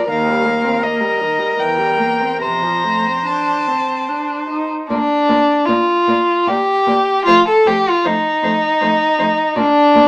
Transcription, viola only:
0.09 0.30 D#3 soft
0.29 0.47 G3 soft
0.46 0.66 A#3 soft
0.64 0.84 C4 soft
0.83 1.02 A#3 soft
1.01 1.22 G3 soft
1.20 1.40 D#3 soft
1.39 1.58 G3 soft
1.58 1.79 E3 soft
1.78 2.00 G3 soft
1.98 2.22 A#3 soft
2.20 2.40 C4 soft
2.40 2.64 C3 soft
2.62 2.85 F3 soft
2.84 3.07 A3 soft
3.06 3.25 C4 soft
3.25 3.68 D4 soft
3.67 4.10 C4 soft
4.08 4.49 D4 soft
4.49 4.89 D#4 soft
4.90 4.98 A#3 soft
5.28 5.36 A#3 soft
5.68 5.76 A#3 soft
6.08 6.16 A#3 soft
6.47 6.55 A#3 soft
6.87 6.95 A#3 soft
7.27 7.35 A3 soft
7.66 7.74 A3 soft
8.06 8.14 A3 soft
8.44 8.52 A3 soft
8.83 8.91 A3 soft
9.20 9.28 A3 soft
9.58 9.66 A#3 soft
9.96 10.04 A#3 soft

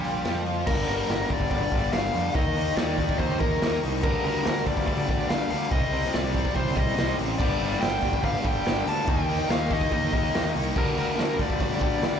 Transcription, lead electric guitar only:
0.00 0.42 G3 medium
0.67 0.86 A#4 medium
0.88 1.31 A#4 medium
1.30 1.50 D5 medium
1.51 1.93 D5 medium
1.93 2.35 F5 loud
2.35 2.76 D#5 loud
2.77 3.20 D5 loud
3.18 3.40 C5 medium
3.40 3.80 A#4 loud
4.03 4.24 A#4 loud
4.25 4.67 A#4 loud
4.67 4.85 D5 loud
4.87 5.31 D5 loud
5.29 5.49 F5 loud
5.51 5.71 F5 loud
5.72 6.15 D#5 loud
6.13 6.55 D5 medium
6.56 6.78 C5 loud
6.76 7.15 D#5 loud
7.38 7.82 D5 loud
7.81 8.24 G5 loud
8.25 8.44 F5 loud
8.47 8.89 G5 loud
8.88 9.09 A5 loud
9.09 9.50 G5 loud
9.51 9.72 F5 loud
9.72 10.52 D#5 loud
10.78 10.98 A#4 loud
10.99 11.41 A#4 medium
11.40 11.61 D5 loud
11.63 12.20 D5 loud

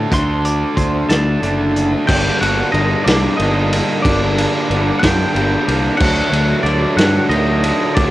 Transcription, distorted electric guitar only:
0.00 0.13 D4 medium
0.10 1.40 D3 medium
0.10 1.41 A3 medium
0.10 1.41 D4 medium
1.41 2.05 D3 medium
1.41 2.06 A3 loud
1.41 2.07 D4 medium
2.06 4.04 G2 medium
2.06 2.72 D3 medium
2.06 2.42 G3 medium
2.06 2.41 A#3 medium
2.06 2.40 D4 loud
2.40 2.74 G3 medium
2.40 2.74 A#3 medium
2.40 2.75 D4 medium
2.73 3.38 D3 medium
2.73 3.07 G3 medium
2.73 3.06 A#3 medium
2.73 3.06 D4 medium
3.06 3.39 G3 medium
3.06 3.40 A#3 medium
3.06 3.42 D4 medium
3.39 4.04 D3 medium
3.39 3.73 G3 medium
3.39 3.73 A#3 medium
3.39 3.72 D4 loud
3.73 4.06 G3 medium
3.73 4.06 A#3 medium
3.73 4.07 D4 medium
4.05 4.70 G2 medium
4.05 4.68 D3 medium
4.05 4.38 G3 loud
4.05 4.37 A#3 medium
4.05 4.37 D4 medium
4.37 4.69 G3 medium
4.37 4.70 A#3 medium
4.37 4.71 D4 medium
4.70 5.30 D3 medium
4.70 5.03 G3 medium
4.70 5.02 A#3 medium
4.70 5.00 D4 medium
5.01 5.32 G3 medium
5.01 5.33 A#3 medium
5.01 5.34 D4 medium
5.32 5.96 D3 medium
5.32 5.67 G3 medium
5.32 5.65 A#3 medium
5.32 5.65 D4 loud
5.65 5.99 G3 medium
5.65 5.98 A#3 medium
5.65 6.00 D4 medium
5.97 6.64 D3 medium
5.97 6.33 F#3 medium
5.97 6.33 A3 medium
5.97 6.30 D4 loud
6.31 6.65 F#3 medium
6.31 6.66 A3 medium
6.31 6.66 D4 medium
6.65 7.29 D3 medium
6.65 6.98 F#3 medium
6.65 6.98 A3 medium
6.65 6.97 D4 medium
6.97 7.30 F#3 medium
6.97 7.31 A3 medium
6.97 7.33 D4 medium
7.30 7.95 D3 medium
7.30 7.64 F#3 loud
7.30 7.63 A3 medium
7.30 7.62 D4 medium
7.63 7.96 F#3 medium
7.63 7.96 A3 medium
7.63 7.98 D4 medium
7.96 8.11 D3 medium
7.96 8.11 F#3 loud
7.96 8.11 A3 loud
7.96 8.11 D4 loud

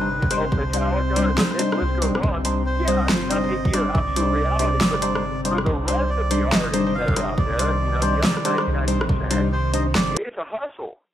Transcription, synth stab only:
0.01 0.09 G3 medium
0.01 0.09 D4 medium
0.01 0.09 D#4 medium
0.01 0.09 C5 medium
0.31 0.43 G3 medium
0.31 0.43 D4 medium
0.31 0.43 D#4 medium
0.31 0.43 C5 medium
0.74 0.91 G3 medium
0.74 0.91 D4 medium
0.74 0.91 D#4 medium
0.74 0.91 C5 medium
1.16 1.29 G3 loud
1.16 1.29 D4 medium
1.16 1.29 D#4 medium
1.16 1.29 C5 loud
1.59 1.70 G3 loud
1.59 1.70 D4 medium
1.59 1.70 D#4 medium
1.59 1.70 C5 loud
1.72 1.80 G3 medium
1.72 1.80 D4 medium
1.72 1.80 D#4 medium
1.72 1.80 C5 medium
2.02 2.15 G3 medium
2.02 2.15 D4 medium
2.02 2.15 D#4 medium
2.02 2.15 C5 medium
2.45 2.62 G3 medium
2.45 2.62 D4 medium
2.45 2.62 D#4 medium
2.45 2.62 C5 medium
2.88 3.00 G3 medium
2.88 3.00 D4 medium
2.88 3.00 D#4 medium
2.88 3.00 C5 loud
3.31 3.42 G3 loud
3.31 3.42 D4 medium
3.31 3.42 D#4 medium
3.31 3.42 C5 loud
3.44 3.52 G3 medium
3.44 3.52 D4 medium
3.44 3.52 D#4 medium
3.44 3.52 C5 medium
3.73 3.86 G3 medium
3.73 3.86 D4 medium
3.73 3.86 D#4 medium
3.73 3.86 C5 medium
4.16 4.34 G3 medium
4.16 4.34 D4 medium
4.16 4.34 D#4 medium
4.16 4.34 C5 medium
4.59 4.72 G3 loud
4.59 4.72 D4 medium
4.59 4.72 D#4 medium
4.59 4.72 C5 loud
5.02 5.13 G3 loud
5.02 5.13 D4 medium
5.02 5.13 D#4 medium
5.02 5.13 C5 loud
5.15 5.23 G3 medium
5.15 5.23 D4 medium
5.15 5.23 D#4 medium
5.15 5.23 C5 medium
5.45 5.57 G3 medium
5.45 5.58 D4 medium
5.45 5.58 D#4 medium
5.45 5.58 C5 medium
5.88 6.05 G3 medium
5.88 6.05 D4 medium
5.88 6.05 D#4 medium
5.88 6.05 C5 medium
6.31 6.43 G3 loud
6.31 6.43 D4 medium
6.31 6.43 D#4 medium
6.31 6.43 C5 loud
6.74 6.85 G3 medium
6.74 6.85 D4 loud
6.74 6.85 D#4 medium
6.74 6.85 C5 loud
6.87 6.95 G3 medium
6.87 6.95 D4 medium
6.87 6.95 D#4 medium
6.87 6.95 C5 medium
7.16 7.29 G3 medium
7.16 7.29 D4 medium
7.16 7.29 D#4 medium
7.16 7.29 C5 medium
7.59 7.77 G3 medium
7.59 7.77 D4 medium
7.59 7.77 D#4 medium
7.59 7.77 C5 medium
8.02 8.15 G3 loud
8.02 8.15 D4 medium
8.02 8.15 D#4 medium
8.02 8.15 C5 loud
8.45 8.56 G3 loud
8.45 8.56 D4 medium
8.45 8.56 D#4 loud
8.45 8.56 C5 loud
8.58 8.66 G3 medium
8.58 8.66 D4 medium
8.58 8.66 D#4 medium
8.58 8.66 C5 medium
8.88 9.00 G3 medium
8.88 9.00 D4 medium
8.88 9.00 D#4 medium
8.88 9.00 C5 medium
9.31 9.48 G3 medium
9.31 9.48 D4 medium
9.31 9.48 D#4 medium
9.31 9.48 C5 medium
9.73 9.86 G3 loud
9.73 9.86 D4 medium
9.73 9.86 D#4 medium
9.73 9.86 C5 loud

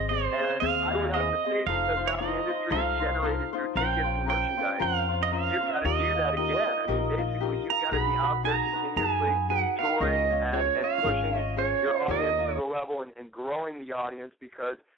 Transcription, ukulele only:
0.09 0.40 C4 medium
0.09 0.39 G#4 medium
0.09 0.40 C5 soft
0.09 0.38 D#5 medium
0.39 0.60 C4 soft
0.39 0.61 G#4 soft
0.39 0.62 D#5 soft
0.61 0.92 C4 medium
0.61 0.91 G#4 medium
0.61 0.91 C5 medium
0.61 0.90 D#5 medium
0.92 1.14 C4 soft
0.92 1.14 G#4 soft
0.92 1.14 D#5 soft
1.14 1.45 C4 medium
1.14 1.45 G#4 medium
1.14 1.44 C5 medium
1.14 1.43 D#5 medium
1.45 1.68 C4 soft
1.45 1.68 G#4 soft
1.45 1.67 D#5 medium
1.68 1.98 D#4 medium
1.68 1.97 F4 medium
1.68 1.97 A4 medium
1.68 1.96 C5 medium
1.97 2.19 D#4 soft
1.97 2.20 F4 soft
1.97 2.19 C5 soft
2.20 2.49 D#4 medium
2.20 2.48 F4 medium
2.20 2.49 A4 medium
2.20 2.47 C5 medium
2.48 2.70 D#4 soft
2.48 2.70 F4 soft
2.48 2.70 C5 soft
2.70 3.01 D#4 medium
2.70 3.00 F4 medium
2.70 3.00 A4 medium
2.70 2.99 C5 medium
3.00 3.22 D#4 soft
3.00 3.22 F4 soft
3.00 3.23 C5 soft
3.22 3.53 D#4 medium
3.22 3.53 F4 medium
3.22 3.52 A4 medium
3.22 3.52 C5 medium
3.53 3.76 D#4 soft
3.53 3.75 F4 medium
3.53 3.75 C5 medium
3.76 4.05 C#4 medium
3.76 4.04 F4 medium
3.76 4.05 A#4 medium
3.76 4.03 C5 medium
4.04 4.26 C#4 soft
4.04 4.27 F4 soft
4.04 4.27 C5 soft
4.26 4.57 C#4 medium
4.26 4.57 F4 medium
4.26 4.57 A#4 medium
4.26 4.56 C5 medium
4.57 4.78 C#4 soft
4.57 4.79 F4 soft
4.57 4.79 C5 soft
4.79 5.09 C#4 medium
4.79 5.09 F4 medium
4.79 5.09 A#4 medium
4.79 5.08 C5 medium
5.09 5.31 C#4 soft
5.09 5.32 F4 soft
5.09 5.32 C5 soft
5.31 5.62 C#4 medium
5.31 5.61 F4 medium
5.31 5.61 A#4 medium
5.31 5.59 C5 medium
5.61 5.84 C#4 soft
5.61 5.84 F4 soft
5.61 5.83 C5 soft
5.84 6.14 D#4 medium
5.84 6.14 F4 medium
5.84 6.13 G4 medium
5.84 6.13 A#4 medium
6.14 6.36 D#4 soft
6.14 6.37 F4 soft
6.14 6.36 A#4 soft
6.37 6.66 D#4 medium
6.37 6.66 F4 medium
6.37 6.66 G4 medium
6.37 6.65 A#4 medium
6.66 6.87 D#4 soft
6.66 6.87 F4 soft
6.66 6.87 A#4 soft
6.88 7.18 D#4 medium
6.88 7.17 F4 medium
6.88 7.17 G4 medium
6.88 7.16 A#4 medium
7.18 7.40 D#4 soft
7.18 7.40 F4 soft
7.18 7.40 A#4 soft
7.40 7.70 D#4 medium
7.40 7.70 F4 medium
7.40 7.70 G4 medium
7.40 7.69 A#4 medium
7.70 7.91 D#4 soft
7.70 7.92 F4 soft
7.70 7.91 A#4 soft
7.92 8.22 D#4 medium
7.92 8.22 F#4 medium
7.92 8.22 G#4 medium
7.92 8.21 B4 medium
8.22 8.43 D#4 soft
8.22 8.43 F#4 soft
8.22 8.44 B4 medium
8.43 8.74 D#4 medium
8.43 8.73 F#4 medium
8.43 8.73 G#4 medium
8.43 8.72 B4 medium
8.73 8.96 D#4 soft
8.73 8.96 F#4 soft
8.73 8.96 B4 soft
8.96 9.26 D#4 medium
8.96 9.26 F#4 medium
8.96 9.26 G#4 medium
8.96 9.25 B4 medium
9.26 9.48 D#4 soft
9.26 9.49 F#4 soft
9.26 9.49 B4 soft
9.49 9.78 D#4 medium
9.49 9.78 F#4 medium
9.49 9.78 G#4 medium
9.49 9.77 B4 medium
9.79 10.02 D#4 soft
9.79 10.01 F#4 soft
9.79 10.01 B4 medium
10.01 10.31 C#4 medium
10.01 10.30 F4 medium
10.01 10.30 G#4 medium
10.01 10.29 C#5 medium
10.30 10.52 C#4 soft
10.30 10.52 F4 soft
10.30 10.53 C#5 soft
10.52 10.82 C#4 medium
10.52 10.82 F4 medium
10.52 10.82 G#4 medium
10.52 10.81 C#5 medium
10.82 11.04 C#4 soft
10.82 11.04 F4 soft
10.82 11.04 C#5 soft
11.05 11.34 C#4 medium
11.05 11.34 F4 medium
11.05 11.34 G#4 medium
11.05 11.33 C#5 medium
11.34 11.56 C#4 soft
11.34 11.57 F4 soft
11.34 11.57 C#5 medium
11.56 11.86 C#4 medium
11.56 11.86 F4 medium
11.56 11.86 G#4 soft
11.56 11.85 C#5 medium
11.86 12.08 C#4 soft
11.86 12.08 F4 soft
11.86 12.08 C#5 soft
12.08 12.38 D#4 medium
12.08 12.39 F4 medium
12.08 12.38 G4 medium
12.08 12.37 A#4 medium
12.38 12.61 D#4 soft
12.38 12.61 F4 soft
12.38 12.60 A#4 medium

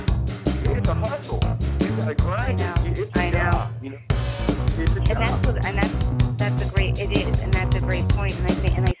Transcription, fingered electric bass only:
0.08 0.26 C2 medium
0.46 0.63 C2 medium
0.65 0.74 C2 medium
0.75 0.84 G2 medium
0.85 1.02 E2 medium
1.32 1.41 A#1 medium
1.42 1.51 A1 medium
1.60 1.78 C#2 medium
1.89 2.07 A2 medium
2.18 2.27 E2 medium
2.37 2.46 A1 medium
2.47 2.64 F#2 medium
2.76 2.93 B1 medium
3.15 3.32 B1 medium
3.34 3.42 B1 medium
3.43 3.52 F#2 medium
4.10 4.28 B1 medium
4.39 4.56 A1 medium
4.58 4.66 B1 medium
4.77 4.94 A1 medium
4.97 5.14 B1 medium
5.17 5.33 B1 medium
5.36 5.43 F#2 medium
5.44 5.61 B1 medium
5.74 5.82 B1 medium
5.93 6.10 B1 medium
6.12 6.28 B2 medium
6.40 6.57 B2 medium
6.57 6.66 B1 loud
6.77 6.94 B1 loud
7.04 7.22 A1 medium
7.24 7.33 B1 loud
7.43 7.61 A1 medium
7.63 7.80 B1 medium
7.81 7.99 B1 medium
8.00 8.09 F#2 medium
8.10 8.28 B1 medium
8.39 8.48 B1 medium
8.58 8.75 B1 medium
8.77 8.91 B2 medium

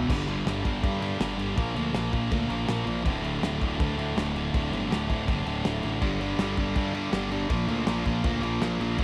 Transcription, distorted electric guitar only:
0.09 0.26 G2 medium
0.09 0.27 D3 loud
0.09 0.27 G3 medium
0.27 0.45 G2 medium
0.27 0.46 D3 medium
0.27 0.46 G3 medium
0.46 0.62 G2 medium
0.46 0.63 D3 medium
0.46 0.64 G3 medium
0.64 0.81 G2 medium
0.64 0.81 D3 loud
0.64 0.81 G3 loud
0.82 1.00 G2 medium
0.82 1.00 D3 loud
0.82 1.01 G3 loud
1.01 1.17 G2 medium
1.01 1.18 D3 medium
1.01 1.19 G3 loud
1.19 1.36 G2 medium
1.19 1.37 D3 medium
1.19 1.38 G3 loud
1.38 1.56 G2 medium
1.38 1.56 D3 medium
1.38 1.56 G3 loud
1.57 1.74 A#2 loud
1.57 1.75 F3 loud
1.57 1.74 A#3 loud
1.75 1.93 A#2 medium
1.75 1.94 F3 medium
1.75 1.94 A#3 loud
1.94 2.11 A#2 medium
1.94 2.12 F3 medium
1.94 2.12 A#3 medium
2.12 2.30 A#2 medium
2.12 2.32 F3 medium
2.12 2.32 A#3 loud
2.31 2.48 A#2 loud
2.31 2.49 F3 loud
2.31 2.49 A#3 loud
2.49 2.65 A#2 medium
2.49 2.67 F3 loud
2.49 2.66 A#3 loud
2.67 2.84 A#2 medium
2.67 2.86 F3 medium
2.67 2.85 A#3 loud
2.86 3.04 A#2 medium
2.86 3.05 F3 medium
2.86 3.04 A#3 medium
3.04 3.22 D2 medium
3.04 3.22 A2 loud
3.04 3.23 D3 loud
3.22 3.40 D2 loud
3.22 3.41 A2 loud
3.22 3.42 D3 loud
3.41 3.59 D2 medium
3.41 3.59 A2 medium
3.41 3.61 D3 loud
3.60 3.77 D2 medium
3.60 3.78 A2 medium
3.60 3.78 D3 loud
3.78 3.96 D2 loud
3.78 3.96 A2 loud
3.78 3.97 D3 loud
3.97 4.15 D2 medium
3.97 4.16 A2 medium
3.97 4.16 D3 medium
4.16 4.34 D2 medium
4.16 4.34 A2 loud
4.16 4.35 D3 loud
4.35 4.52 D2 loud
4.35 4.52 A2 medium
4.35 4.53 D3 loud
4.54 4.70 D2 medium
4.54 4.70 A2 loud
4.54 4.71 D3 loud
4.72 4.88 D2 loud
4.72 4.89 A2 medium
4.72 4.89 D3 medium
4.89 5.08 D2 medium
4.89 5.08 A2 medium
4.89 5.09 D3 medium
5.09 5.26 D2 medium
5.09 5.27 A2 loud
5.09 5.28 D3 loud
5.27 5.45 D2 medium
5.27 5.45 A2 loud
5.27 5.46 D3 loud
5.46 5.63 D2 medium
5.46 5.65 A2 medium
5.46 5.65 D3 medium
5.64 5.82 D2 medium
5.64 5.83 A2 medium
5.64 5.84 D3 loud
5.84 6.01 D2 medium
5.84 6.01 A2 medium
5.84 6.01 D3 loud
6.02 6.19 G2 medium
6.02 6.20 D3 loud
6.02 6.20 G3 loud
6.20 6.39 G2 medium
6.20 6.39 D3 loud
6.20 6.39 G3 loud
6.40 6.57 G2 medium
6.40 6.57 D3 medium
6.40 6.58 G3 medium
6.58 6.75 G2 medium
6.58 6.75 D3 medium
6.58 6.75 G3 medium
6.76 6.92 G2 loud
6.76 6.92 D3 loud
6.76 6.94 G3 loud
6.94 7.11 G2 medium
6.94 7.11 D3 loud
6.94 7.12 G3 loud
7.12 7.30 G2 medium
7.12 7.30 D3 medium
7.12 7.31 G3 loud
7.31 7.48 G2 medium
7.31 7.49 D3 loud
7.31 7.49 G3 loud
7.49 7.67 A#2 loud
7.49 7.68 F3 loud
7.49 7.68 A#3 loud
7.68 7.85 A#2 loud
7.68 7.86 F3 loud
7.68 7.85 A#3 loud
7.86 8.04 A#2 medium
7.86 8.06 F3 medium
7.86 8.05 A#3 loud
8.05 8.23 A#2 loud
8.05 8.24 F3 loud
8.05 8.24 A#3 medium
8.24 8.40 A#2 loud
8.24 8.41 F3 medium
8.24 8.42 A#3 loud
8.41 8.60 A#2 medium
8.41 8.61 F3 medium
8.41 8.61 A#3 loud
8.62 8.79 A#2 medium
8.62 8.80 F3 loud
8.62 8.80 A#3 loud
8.80 8.97 A#2 medium
8.80 8.98 F3 loud
8.80 8.98 A#3 medium
8.98 9.03 D2 loud
8.98 9.03 A2 loud
8.98 9.03 D3 loud

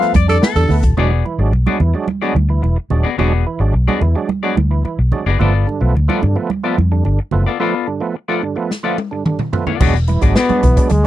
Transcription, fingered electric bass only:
0.14 0.39 F2 medium
0.56 0.68 E2 loud
0.69 0.82 D2 medium
0.83 0.96 D#1 loud
0.97 1.21 E1 loud
1.38 1.51 G#1 medium
1.52 1.64 B1 medium
1.80 1.92 E2 medium
2.35 2.59 D2 medium
2.63 2.75 E1 medium
2.91 3.03 D#1 medium
3.18 3.43 E1 medium
3.60 3.72 G#1 medium
3.74 3.86 B1 medium
4.01 4.14 E2 loud
4.57 4.81 D2 medium
4.85 muted fingered electric bass stroke soft
4.99 5.11 B1 medium
5.26 5.38 F#1 medium
5.40 5.64 G1 loud
5.81 5.93 B1 medium
5.95 6.07 D2 loud
6.23 6.35 G2 loud
6.78 7.02 F2 medium
7.05 7.18 G1 loud
7.33 7.45 F#1 medium
9.81 10.17 E1 loud
10.22 10.34 G#1 loud
10.50 muted fingered electric bass stroke medium
10.63 10.76 B1 loud
10.91 11.03 D2 loud

